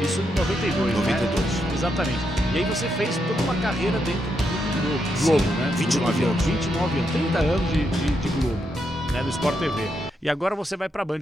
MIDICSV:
0, 0, Header, 1, 7, 480
1, 0, Start_track
1, 0, Tempo, 671141
1, 266, Time_signature, 6, 3, 24, 8
1, 7220, End_track
2, 0, Start_track
2, 0, Title_t, "Lead electric guitar"
2, 0, Program_c, 0, 29
2, 257, Note_on_c, 0, 59, 102
2, 261, Note_on_c, 0, 71, 74
2, 485, Note_off_c, 0, 71, 0
2, 503, Note_on_c, 0, 55, 77
2, 508, Note_off_c, 0, 59, 0
2, 508, Note_on_c, 0, 67, 85
2, 954, Note_off_c, 0, 55, 0
2, 955, Note_off_c, 0, 67, 0
2, 982, Note_on_c, 0, 64, 103
2, 985, Note_on_c, 0, 52, 78
2, 1206, Note_off_c, 0, 52, 0
2, 1229, Note_off_c, 0, 64, 0
2, 1232, Note_on_c, 0, 63, 103
2, 1233, Note_on_c, 0, 75, 69
2, 1450, Note_off_c, 0, 75, 0
2, 1467, Note_off_c, 0, 63, 0
2, 1469, Note_on_c, 0, 75, 86
2, 1476, Note_on_c, 0, 63, 100
2, 2155, Note_off_c, 0, 75, 0
2, 2192, Note_on_c, 0, 52, 76
2, 2193, Note_off_c, 0, 63, 0
2, 2196, Note_on_c, 0, 64, 90
2, 2409, Note_off_c, 0, 52, 0
2, 2432, Note_off_c, 0, 64, 0
2, 2434, Note_on_c, 0, 54, 78
2, 2435, Note_on_c, 0, 66, 92
2, 2807, Note_off_c, 0, 66, 0
2, 2807, Note_on_c, 0, 64, 92
2, 2937, Note_off_c, 0, 64, 0
2, 2938, Note_off_c, 0, 54, 0
2, 3141, Note_on_c, 0, 75, 76
2, 3147, Note_on_c, 0, 63, 98
2, 3363, Note_off_c, 0, 75, 0
2, 3367, Note_off_c, 0, 63, 0
2, 3395, Note_on_c, 0, 54, 76
2, 3400, Note_on_c, 0, 66, 88
2, 3788, Note_off_c, 0, 54, 0
2, 3802, Note_off_c, 0, 66, 0
2, 3805, Note_on_c, 0, 63, 74
2, 3857, Note_off_c, 0, 63, 0
2, 3869, Note_on_c, 0, 53, 72
2, 3874, Note_on_c, 0, 65, 102
2, 4557, Note_off_c, 0, 53, 0
2, 4577, Note_on_c, 0, 52, 67
2, 4582, Note_off_c, 0, 65, 0
2, 4585, Note_on_c, 0, 64, 89
2, 5512, Note_off_c, 0, 52, 0
2, 5516, Note_off_c, 0, 64, 0
2, 6270, Note_on_c, 0, 71, 77
2, 6735, Note_off_c, 0, 71, 0
2, 6750, Note_on_c, 0, 74, 86
2, 6982, Note_off_c, 0, 74, 0
2, 6990, Note_on_c, 0, 69, 84
2, 7220, Note_off_c, 0, 69, 0
2, 7220, End_track
3, 0, Start_track
3, 0, Title_t, "Clean electric guitar"
3, 0, Program_c, 1, 27
3, 6009, Note_on_c, 1, 52, 92
3, 6018, Note_on_c, 1, 55, 91
3, 6025, Note_on_c, 1, 59, 96
3, 6035, Note_on_c, 1, 64, 95
3, 6253, Note_off_c, 1, 64, 0
3, 6256, Note_on_c, 1, 64, 67
3, 6259, Note_off_c, 1, 59, 0
3, 6267, Note_on_c, 1, 59, 66
3, 6268, Note_off_c, 1, 55, 0
3, 6276, Note_on_c, 1, 55, 53
3, 6497, Note_off_c, 1, 52, 0
3, 6497, Note_off_c, 1, 55, 0
3, 6500, Note_on_c, 1, 52, 69
3, 6506, Note_off_c, 1, 59, 0
3, 6506, Note_on_c, 1, 55, 69
3, 6515, Note_on_c, 1, 59, 67
3, 6519, Note_off_c, 1, 64, 0
3, 6521, Note_on_c, 1, 64, 81
3, 6737, Note_off_c, 1, 64, 0
3, 6746, Note_off_c, 1, 59, 0
3, 6755, Note_off_c, 1, 55, 0
3, 6755, Note_on_c, 1, 59, 59
3, 6764, Note_on_c, 1, 55, 47
3, 6979, Note_off_c, 1, 52, 0
3, 6981, Note_off_c, 1, 55, 0
3, 6982, Note_on_c, 1, 52, 73
3, 6986, Note_off_c, 1, 59, 0
3, 6990, Note_on_c, 1, 55, 70
3, 6995, Note_on_c, 1, 59, 69
3, 7003, Note_on_c, 1, 64, 80
3, 7216, Note_off_c, 1, 64, 0
3, 7220, Note_off_c, 1, 52, 0
3, 7220, Note_off_c, 1, 55, 0
3, 7220, Note_off_c, 1, 59, 0
3, 7220, End_track
4, 0, Start_track
4, 0, Title_t, "Distorted electric guitar"
4, 0, Program_c, 2, 30
4, 0, Note_on_c, 2, 42, 88
4, 0, Note_on_c, 2, 49, 97
4, 0, Note_on_c, 2, 54, 89
4, 0, Note_on_c, 2, 58, 90
4, 0, Note_on_c, 2, 61, 107
4, 246, Note_off_c, 2, 42, 0
4, 251, Note_off_c, 2, 49, 0
4, 253, Note_off_c, 2, 54, 0
4, 255, Note_off_c, 2, 58, 0
4, 258, Note_off_c, 2, 61, 0
4, 261, Note_on_c, 2, 52, 94
4, 269, Note_on_c, 2, 55, 86
4, 278, Note_on_c, 2, 59, 90
4, 283, Note_on_c, 2, 64, 101
4, 1684, Note_off_c, 2, 52, 0
4, 1688, Note_off_c, 2, 55, 0
4, 1695, Note_off_c, 2, 64, 0
4, 1703, Note_on_c, 2, 47, 82
4, 1710, Note_on_c, 2, 51, 103
4, 1716, Note_on_c, 2, 54, 107
4, 1720, Note_off_c, 2, 59, 0
4, 1723, Note_on_c, 2, 59, 89
4, 1727, Note_on_c, 2, 63, 98
4, 3126, Note_off_c, 2, 47, 0
4, 3129, Note_off_c, 2, 51, 0
4, 3132, Note_off_c, 2, 54, 0
4, 3137, Note_on_c, 2, 44, 94
4, 3138, Note_off_c, 2, 63, 0
4, 3148, Note_on_c, 2, 51, 87
4, 3153, Note_off_c, 2, 59, 0
4, 3155, Note_on_c, 2, 56, 101
4, 3156, Note_on_c, 2, 59, 100
4, 3163, Note_on_c, 2, 63, 97
4, 4565, Note_off_c, 2, 44, 0
4, 4570, Note_off_c, 2, 51, 0
4, 4573, Note_off_c, 2, 56, 0
4, 4574, Note_on_c, 2, 52, 89
4, 4578, Note_off_c, 2, 63, 0
4, 4580, Note_on_c, 2, 55, 104
4, 4589, Note_off_c, 2, 59, 0
4, 4592, Note_on_c, 2, 59, 102
4, 4596, Note_on_c, 2, 64, 96
4, 6006, Note_off_c, 2, 52, 0
4, 6009, Note_off_c, 2, 55, 0
4, 6015, Note_off_c, 2, 59, 0
4, 6017, Note_off_c, 2, 64, 0
4, 7220, End_track
5, 0, Start_track
5, 0, Title_t, "Distorted electric guitar"
5, 0, Program_c, 3, 30
5, 18, Note_on_c, 3, 42, 80
5, 19, Note_on_c, 3, 49, 84
5, 26, Note_on_c, 3, 54, 82
5, 247, Note_off_c, 3, 42, 0
5, 248, Note_off_c, 3, 49, 0
5, 251, Note_off_c, 3, 54, 0
5, 252, Note_on_c, 3, 40, 100
5, 255, Note_on_c, 3, 47, 103
5, 257, Note_on_c, 3, 52, 105
5, 730, Note_off_c, 3, 40, 0
5, 735, Note_off_c, 3, 47, 0
5, 737, Note_off_c, 3, 52, 0
5, 738, Note_on_c, 3, 40, 87
5, 744, Note_on_c, 3, 47, 84
5, 746, Note_on_c, 3, 52, 85
5, 966, Note_off_c, 3, 40, 0
5, 974, Note_off_c, 3, 47, 0
5, 975, Note_off_c, 3, 52, 0
5, 975, Note_on_c, 3, 40, 90
5, 982, Note_on_c, 3, 47, 97
5, 984, Note_on_c, 3, 52, 112
5, 1460, Note_off_c, 3, 40, 0
5, 1463, Note_off_c, 3, 47, 0
5, 1468, Note_off_c, 3, 52, 0
5, 1468, Note_on_c, 3, 40, 84
5, 1472, Note_on_c, 3, 47, 83
5, 1476, Note_on_c, 3, 52, 89
5, 1683, Note_off_c, 3, 47, 0
5, 1690, Note_off_c, 3, 40, 0
5, 1692, Note_on_c, 3, 47, 87
5, 1694, Note_off_c, 3, 52, 0
5, 1698, Note_on_c, 3, 54, 93
5, 1702, Note_on_c, 3, 59, 106
5, 2169, Note_off_c, 3, 47, 0
5, 2177, Note_off_c, 3, 54, 0
5, 2177, Note_on_c, 3, 47, 76
5, 2185, Note_on_c, 3, 54, 91
5, 2188, Note_off_c, 3, 59, 0
5, 2191, Note_on_c, 3, 59, 92
5, 2407, Note_off_c, 3, 47, 0
5, 2413, Note_off_c, 3, 54, 0
5, 2415, Note_on_c, 3, 47, 91
5, 2420, Note_off_c, 3, 59, 0
5, 2422, Note_on_c, 3, 54, 92
5, 2423, Note_on_c, 3, 59, 111
5, 2896, Note_off_c, 3, 47, 0
5, 2896, Note_off_c, 3, 54, 0
5, 2905, Note_on_c, 3, 47, 87
5, 2905, Note_on_c, 3, 54, 96
5, 2909, Note_off_c, 3, 59, 0
5, 2911, Note_on_c, 3, 59, 83
5, 3127, Note_off_c, 3, 47, 0
5, 3127, Note_off_c, 3, 54, 0
5, 3144, Note_on_c, 3, 44, 105
5, 3151, Note_on_c, 3, 51, 99
5, 3153, Note_on_c, 3, 56, 116
5, 3612, Note_off_c, 3, 44, 0
5, 3618, Note_off_c, 3, 51, 0
5, 3620, Note_off_c, 3, 56, 0
5, 3620, Note_on_c, 3, 44, 90
5, 3626, Note_on_c, 3, 51, 87
5, 3629, Note_on_c, 3, 56, 89
5, 3848, Note_off_c, 3, 44, 0
5, 3854, Note_off_c, 3, 51, 0
5, 3856, Note_off_c, 3, 56, 0
5, 3857, Note_on_c, 3, 44, 94
5, 3863, Note_on_c, 3, 51, 107
5, 3865, Note_on_c, 3, 56, 107
5, 4339, Note_off_c, 3, 44, 0
5, 4342, Note_off_c, 3, 51, 0
5, 4347, Note_on_c, 3, 44, 82
5, 4349, Note_off_c, 3, 56, 0
5, 4351, Note_on_c, 3, 51, 95
5, 4357, Note_on_c, 3, 56, 89
5, 4569, Note_off_c, 3, 44, 0
5, 4571, Note_off_c, 3, 51, 0
5, 4575, Note_off_c, 3, 56, 0
5, 4577, Note_on_c, 3, 40, 90
5, 4587, Note_on_c, 3, 47, 93
5, 4591, Note_on_c, 3, 52, 107
5, 5050, Note_off_c, 3, 40, 0
5, 5051, Note_off_c, 3, 47, 0
5, 5058, Note_on_c, 3, 40, 79
5, 5060, Note_on_c, 3, 47, 88
5, 5061, Note_off_c, 3, 52, 0
5, 5070, Note_on_c, 3, 52, 87
5, 5280, Note_off_c, 3, 40, 0
5, 5285, Note_off_c, 3, 47, 0
5, 5288, Note_on_c, 3, 40, 106
5, 5291, Note_off_c, 3, 52, 0
5, 5293, Note_on_c, 3, 47, 98
5, 5300, Note_on_c, 3, 52, 106
5, 5415, Note_off_c, 3, 59, 0
5, 5760, Note_off_c, 3, 40, 0
5, 5769, Note_off_c, 3, 47, 0
5, 5769, Note_on_c, 3, 40, 78
5, 5772, Note_off_c, 3, 52, 0
5, 5777, Note_on_c, 3, 47, 81
5, 5780, Note_on_c, 3, 52, 86
5, 5999, Note_off_c, 3, 40, 0
5, 6006, Note_off_c, 3, 47, 0
5, 6008, Note_off_c, 3, 52, 0
5, 6008, Note_on_c, 3, 40, 85
5, 6021, Note_on_c, 3, 47, 93
5, 6034, Note_on_c, 3, 52, 99
5, 6724, Note_off_c, 3, 40, 0
5, 6729, Note_off_c, 3, 52, 0
5, 6731, Note_off_c, 3, 47, 0
5, 6732, Note_on_c, 3, 52, 78
5, 6748, Note_on_c, 3, 47, 72
5, 6757, Note_on_c, 3, 40, 68
5, 7220, Note_off_c, 3, 40, 0
5, 7220, Note_off_c, 3, 47, 0
5, 7220, Note_off_c, 3, 52, 0
5, 7220, End_track
6, 0, Start_track
6, 0, Title_t, "Picked electric bass"
6, 0, Program_c, 4, 34
6, 0, Note_on_c, 4, 30, 106
6, 181, Note_off_c, 4, 30, 0
6, 263, Note_on_c, 4, 28, 116
6, 898, Note_off_c, 4, 28, 0
6, 983, Note_on_c, 4, 35, 91
6, 1618, Note_off_c, 4, 35, 0
6, 1701, Note_on_c, 4, 35, 93
6, 1913, Note_off_c, 4, 35, 0
6, 1940, Note_on_c, 4, 47, 86
6, 2364, Note_off_c, 4, 47, 0
6, 2422, Note_on_c, 4, 35, 104
6, 3057, Note_off_c, 4, 35, 0
6, 3145, Note_on_c, 4, 32, 105
6, 3779, Note_off_c, 4, 32, 0
6, 3854, Note_on_c, 4, 39, 95
6, 4579, Note_on_c, 4, 28, 104
6, 4590, Note_off_c, 4, 39, 0
6, 4792, Note_off_c, 4, 28, 0
6, 4823, Note_on_c, 4, 40, 94
6, 5247, Note_off_c, 4, 40, 0
6, 5299, Note_on_c, 4, 28, 96
6, 5939, Note_off_c, 4, 28, 0
6, 6017, Note_on_c, 4, 28, 83
6, 6445, Note_off_c, 4, 28, 0
6, 6501, Note_on_c, 4, 31, 81
6, 7220, Note_off_c, 4, 31, 0
6, 7220, End_track
7, 0, Start_track
7, 0, Title_t, "Drums"
7, 27, Note_on_c, 9, 51, 80
7, 98, Note_off_c, 9, 51, 0
7, 260, Note_on_c, 9, 49, 109
7, 264, Note_on_c, 9, 36, 115
7, 332, Note_off_c, 9, 49, 0
7, 336, Note_off_c, 9, 36, 0
7, 509, Note_on_c, 9, 51, 69
7, 580, Note_off_c, 9, 51, 0
7, 744, Note_on_c, 9, 51, 77
7, 816, Note_off_c, 9, 51, 0
7, 976, Note_on_c, 9, 51, 112
7, 981, Note_on_c, 9, 36, 85
7, 981, Note_on_c, 9, 38, 112
7, 1047, Note_off_c, 9, 51, 0
7, 1052, Note_off_c, 9, 38, 0
7, 1053, Note_off_c, 9, 36, 0
7, 1214, Note_on_c, 9, 51, 74
7, 1286, Note_off_c, 9, 51, 0
7, 1461, Note_on_c, 9, 51, 73
7, 1533, Note_off_c, 9, 51, 0
7, 1693, Note_on_c, 9, 51, 106
7, 1701, Note_on_c, 9, 36, 112
7, 1765, Note_off_c, 9, 51, 0
7, 1772, Note_off_c, 9, 36, 0
7, 1941, Note_on_c, 9, 51, 68
7, 2012, Note_off_c, 9, 51, 0
7, 2180, Note_on_c, 9, 51, 73
7, 2252, Note_off_c, 9, 51, 0
7, 2419, Note_on_c, 9, 51, 102
7, 2424, Note_on_c, 9, 38, 119
7, 2491, Note_off_c, 9, 51, 0
7, 2496, Note_off_c, 9, 38, 0
7, 2658, Note_on_c, 9, 51, 68
7, 2730, Note_off_c, 9, 51, 0
7, 2899, Note_on_c, 9, 51, 74
7, 2971, Note_off_c, 9, 51, 0
7, 3139, Note_on_c, 9, 49, 113
7, 3141, Note_on_c, 9, 36, 122
7, 3210, Note_off_c, 9, 49, 0
7, 3213, Note_off_c, 9, 36, 0
7, 3378, Note_on_c, 9, 51, 74
7, 3450, Note_off_c, 9, 51, 0
7, 3612, Note_on_c, 9, 51, 83
7, 3683, Note_off_c, 9, 51, 0
7, 3852, Note_on_c, 9, 51, 118
7, 3857, Note_on_c, 9, 36, 80
7, 3857, Note_on_c, 9, 38, 118
7, 3924, Note_off_c, 9, 51, 0
7, 3928, Note_off_c, 9, 36, 0
7, 3929, Note_off_c, 9, 38, 0
7, 4094, Note_on_c, 9, 51, 85
7, 4165, Note_off_c, 9, 51, 0
7, 4333, Note_on_c, 9, 51, 80
7, 4404, Note_off_c, 9, 51, 0
7, 4571, Note_on_c, 9, 51, 113
7, 4579, Note_on_c, 9, 36, 120
7, 4642, Note_off_c, 9, 51, 0
7, 4650, Note_off_c, 9, 36, 0
7, 4819, Note_on_c, 9, 51, 75
7, 4891, Note_off_c, 9, 51, 0
7, 5059, Note_on_c, 9, 51, 80
7, 5130, Note_off_c, 9, 51, 0
7, 5300, Note_on_c, 9, 36, 73
7, 5371, Note_off_c, 9, 36, 0
7, 5419, Note_on_c, 9, 36, 68
7, 5491, Note_off_c, 9, 36, 0
7, 5540, Note_on_c, 9, 36, 77
7, 5611, Note_off_c, 9, 36, 0
7, 5665, Note_on_c, 9, 38, 76
7, 5737, Note_off_c, 9, 38, 0
7, 5779, Note_on_c, 9, 36, 110
7, 5850, Note_off_c, 9, 36, 0
7, 5900, Note_on_c, 9, 38, 85
7, 5972, Note_off_c, 9, 38, 0
7, 6013, Note_on_c, 9, 42, 81
7, 6019, Note_on_c, 9, 36, 108
7, 6085, Note_off_c, 9, 42, 0
7, 6090, Note_off_c, 9, 36, 0
7, 6256, Note_on_c, 9, 42, 56
7, 6327, Note_off_c, 9, 42, 0
7, 6495, Note_on_c, 9, 42, 63
7, 6500, Note_on_c, 9, 36, 77
7, 6566, Note_off_c, 9, 42, 0
7, 6572, Note_off_c, 9, 36, 0
7, 6737, Note_on_c, 9, 42, 95
7, 6742, Note_on_c, 9, 38, 106
7, 6808, Note_off_c, 9, 42, 0
7, 6813, Note_off_c, 9, 38, 0
7, 6984, Note_on_c, 9, 42, 63
7, 7056, Note_off_c, 9, 42, 0
7, 7220, End_track
0, 0, End_of_file